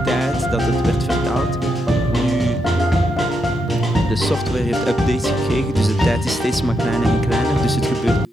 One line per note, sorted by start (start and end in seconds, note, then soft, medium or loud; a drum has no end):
0.00 0.34 C2 medium
0.06 0.38 C4 medium
0.06 0.38 F4 medium
0.06 0.38 G#4 medium
0.06 0.11 F5 medium
0.06 cross-stick medium
0.06 closed hi-hat medium
0.12 0.19 F5 medium
0.20 0.26 F5 medium
0.20 closed hi-hat medium
0.27 0.34 F5 medium
0.33 0.41 F5 medium
0.33 kick medium
0.33 closed hi-hat medium
0.33 low conga medium
0.42 0.50 F5 medium
0.42 high conga medium
0.47 0.56 C2 medium
0.57 0.98 C2 medium
0.57 0.66 C4 medium
0.57 0.66 F4 medium
0.57 0.66 G#4 medium
0.57 1.12 G5 medium
0.57 closed hi-hat medium
0.57 low conga medium
0.72 0.95 C4 medium
0.72 0.95 F4 medium
0.72 0.95 G#4 medium
0.72 closed hi-hat medium
0.84 kick loud
0.84 closed hi-hat medium
1.09 1.50 C2 medium
1.09 1.18 C4 medium
1.09 1.18 F4 medium
1.09 1.18 G#4 medium
1.09 1.37 F5 medium
1.09 cross-stick medium
1.09 closed hi-hat medium
1.09 high conga medium
1.09 low conga medium
1.23 1.46 C4 medium
1.23 1.46 F4 medium
1.23 1.46 G#4 medium
1.23 closed hi-hat medium
1.36 1.73 D#5 medium
1.36 kick medium
1.36 closed hi-hat medium
1.36 high conga medium
1.49 high conga medium
1.61 1.82 C3 loud
1.61 1.88 C4 medium
1.61 1.88 F4 medium
1.61 1.88 G#4 medium
1.61 closed hi-hat medium
1.61 low conga medium
1.75 closed hi-hat medium
1.87 1.98 A#1 loud
1.87 1.95 D5 medium
1.87 kick loud
1.87 closed hi-hat medium
1.97 2.02 D5 medium
2.01 2.41 A#1 medium
2.01 2.10 D5 medium
2.11 2.44 D4 medium
2.11 2.44 F4 medium
2.11 2.44 A#4 medium
2.11 2.16 D5 soft
2.11 cross-stick medium
2.11 closed hi-hat medium
2.17 2.26 D5 medium
2.27 2.31 D5 medium
2.27 closed hi-hat medium
2.33 2.39 D5 medium
2.39 2.46 D5 medium
2.39 kick medium
2.39 closed hi-hat medium
2.39 low conga medium
2.47 2.55 D5 medium
2.52 2.63 F2 medium
2.52 high conga medium
2.64 3.17 F2 medium
2.64 2.73 D4 medium
2.64 2.73 F4 medium
2.64 2.73 A#4 medium
2.64 2.71 F5 medium
2.64 cross-stick medium
2.64 closed hi-hat medium
2.64 low conga medium
2.72 2.79 F5 medium
2.78 3.01 D4 medium
2.78 3.01 F4 medium
2.78 3.01 G#4 medium
2.78 2.86 F5 medium
2.78 closed hi-hat medium
2.87 2.94 F5 medium
2.92 3.02 F5 medium
2.92 kick loud
2.92 closed hi-hat medium
3.03 3.11 F5 medium
3.16 3.56 A#1 medium
3.16 3.25 D4 medium
3.16 3.25 F4 medium
3.16 3.25 A#4 medium
3.16 3.42 F5 medium
3.16 cross-stick medium
3.16 closed hi-hat medium
3.16 high conga medium
3.16 low conga medium
3.29 3.53 D4 medium
3.29 3.53 F4 medium
3.29 3.53 A#4 medium
3.29 closed hi-hat medium
3.43 3.80 F5 medium
3.43 kick medium
3.43 closed hi-hat medium
3.55 high conga medium
3.68 3.89 A#2 medium
3.68 3.94 D4 medium
3.68 3.95 F4 medium
3.68 3.95 A#4 medium
3.68 closed hi-hat medium
3.68 low conga medium
3.83 cross-stick medium
3.83 closed hi-hat medium
3.95 4.05 G1 loud
3.95 4.35 A#5 medium
3.95 kick loud
3.95 closed hi-hat medium
4.09 4.47 G1 medium
4.20 4.51 D4 medium
4.20 4.51 G4 medium
4.20 4.51 A#4 medium
4.20 cross-stick medium
4.20 closed hi-hat medium
4.34 4.73 G5 medium
4.34 closed hi-hat medium
4.46 kick medium
4.46 closed hi-hat medium
4.46 low conga medium
4.59 4.69 D2 medium
4.59 high conga medium
4.71 5.25 D2 medium
4.71 4.80 D4 medium
4.71 4.80 G4 medium
4.71 4.80 A#4 medium
4.71 4.99 F5 medium
4.71 closed hi-hat medium
4.71 low conga medium
4.85 5.08 D4 medium
4.85 5.08 G4 medium
4.85 5.08 A#4 medium
4.85 closed hi-hat medium
4.98 5.10 G5 medium
4.98 kick loud
4.98 closed hi-hat medium
5.22 5.63 G1 medium
5.22 5.31 D4 medium
5.22 5.31 G4 medium
5.22 5.31 C5 medium
5.22 5.72 D5 medium
5.22 cross-stick medium
5.22 closed hi-hat medium
5.22 high conga medium
5.22 low conga medium
5.37 5.60 D4 medium
5.37 5.60 G4 medium
5.37 5.60 A#4 medium
5.37 closed hi-hat medium
5.48 kick medium
5.48 closed hi-hat medium
5.48 high conga medium
5.61 high conga medium
5.74 5.95 G2 medium
5.74 6.01 D4 medium
5.74 6.01 G4 medium
5.74 6.01 A#4 medium
5.74 closed hi-hat medium
5.74 low conga medium
5.89 closed hi-hat medium
5.99 6.11 D#2 loud
5.99 6.40 A#5 loud
5.99 kick loud
5.99 closed hi-hat medium
6.15 6.54 D#2 medium
6.27 6.58 D#4 medium
6.27 6.58 G4 medium
6.27 6.58 A#4 medium
6.27 cross-stick medium
6.27 closed hi-hat medium
6.40 6.79 G5 medium
6.40 closed hi-hat medium
6.51 kick medium
6.51 closed hi-hat medium
6.51 low conga medium
6.65 6.75 A#1 medium
6.65 high conga medium
6.77 7.30 A#1 medium
6.77 6.86 D#4 medium
6.77 6.86 G4 medium
6.77 6.86 A#4 medium
6.77 7.05 F5 medium
6.77 closed hi-hat medium
6.77 low conga medium
6.91 7.14 D#4 medium
6.91 7.15 G4 medium
6.91 7.15 A#4 medium
6.91 closed hi-hat medium
7.05 7.31 G5 medium
7.05 kick loud
7.05 closed hi-hat medium
7.30 7.69 D#2 medium
7.30 7.38 D#4 medium
7.30 7.38 G4 medium
7.30 7.38 A#4 medium
7.30 7.38 G5 medium
7.30 cross-stick medium
7.30 closed hi-hat medium
7.30 high conga medium
7.30 low conga medium
7.40 7.66 D#4 medium
7.40 7.66 G4 medium
7.40 7.66 A#4 medium
7.40 7.45 G5 medium
7.44 7.52 G5 medium
7.44 closed hi-hat medium
7.54 7.60 G5 medium
7.54 kick medium
7.54 closed hi-hat medium
7.54 high conga medium
7.61 7.67 G5 medium
7.68 7.75 G5 medium
7.68 high conga medium
7.81 8.01 D#3 loud
7.81 8.07 D#4 medium
7.81 8.07 G4 medium
7.81 8.07 A#4 medium
7.81 closed hi-hat medium
7.81 low conga medium
7.95 closed hi-hat medium
8.07 8.17 G#1 loud
8.07 8.25 F5 medium
8.07 kick loud
8.07 closed hi-hat medium
8.21 8.25 G#1 medium